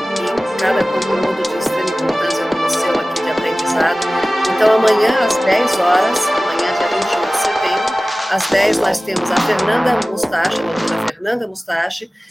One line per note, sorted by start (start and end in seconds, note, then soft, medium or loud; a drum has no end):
0.00 1.65 G3 medium
0.00 1.65 A#3 medium
0.00 1.63 A4 medium
0.00 0.29 D5 medium
0.00 riser medium
0.16 closed hi-hat medium
0.27 closed hi-hat soft
0.38 1.58 C5 loud
0.38 kick loud
0.59 closed hi-hat medium
0.80 kick medium
1.02 closed hi-hat medium
1.23 kick medium
1.45 closed hi-hat medium
1.66 3.36 E3 medium
1.66 6.77 C4 medium
1.66 3.36 A4 medium
1.66 2.01 C5 loud
1.66 kick loud
1.87 closed hi-hat medium
1.99 closed hi-hat soft
2.09 2.44 D5 medium
2.09 kick loud
2.30 closed hi-hat medium
2.52 3.08 D5 medium
2.52 kick loud
2.73 closed hi-hat medium
2.95 kick loud
3.16 3.72 A4 medium
3.16 closed hi-hat medium
3.38 5.07 F3 medium
3.38 5.07 A4 medium
3.38 kick loud
3.59 closed hi-hat medium
3.70 closed hi-hat soft
3.80 5.01 G4 loud
3.80 kick loud
4.02 closed hi-hat medium
4.23 kick loud
4.45 closed hi-hat medium
4.66 kick loud
4.88 closed hi-hat medium
5.09 6.79 E3 medium
5.09 8.06 A4 medium
5.09 5.44 C5 loud
5.09 kick loud
5.30 kick loud
5.30 closed hi-hat medium
5.42 closed hi-hat soft
5.52 5.87 D5 loud
5.52 kick loud
5.73 kick loud
5.73 closed hi-hat medium
5.95 6.51 D5 loud
5.95 kick loud
6.16 kick loud
6.16 closed hi-hat medium
6.38 kick loud
6.59 7.15 F5 loud
6.59 kick loud
6.59 closed hi-hat medium
6.80 8.08 G3 medium
6.80 8.08 A#3 medium
6.80 kick loud
6.91 kick medium
7.02 kick loud
7.02 closed hi-hat medium
7.13 kick medium
7.13 closed hi-hat soft
7.23 8.44 G5 loud
7.23 kick loud
7.34 kick medium
7.45 kick loud
7.45 closed hi-hat medium
7.56 kick medium
7.66 kick loud
7.77 kick loud
7.88 kick loud
7.88 closed hi-hat medium
7.99 kick medium
8.09 snare medium
8.20 snare medium
8.41 snare medium
8.52 8.93 A1 medium
8.52 11.11 A3 medium
8.52 11.11 E4 medium
8.52 11.11 C5 loud
8.52 kick loud
8.52 crash loud
8.52 sub drop medium
8.73 closed hi-hat medium
8.84 closed hi-hat soft
9.16 9.57 E1 loud
9.16 closed hi-hat medium
9.38 snare loud
9.38 clap medium
9.59 10.00 E2 loud
9.59 closed hi-hat medium
10.02 closed hi-hat medium
10.23 kick loud
10.45 10.65 A1 loud
10.45 closed hi-hat medium
10.56 closed hi-hat soft
10.66 11.07 A1 loud
10.77 snare soft
10.88 closed hi-hat medium